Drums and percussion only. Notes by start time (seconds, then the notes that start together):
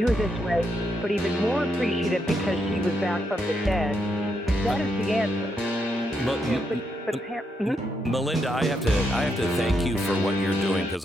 0.07 kick, crash
0.63 crash
1.18 crash
1.74 crash
2.01 snare
2.28 snare, crash
2.83 crash
3.38 crash
3.65 kick
3.93 crash
4.48 kick, crash
5.03 crash
5.58 crash
6.13 crash
6.42 snare
7.78 high tom
8.05 mid tom
8.34 snare
8.62 snare
8.87 kick, crash
9.42 crash
9.70 kick, snare
9.97 crash
10.52 crash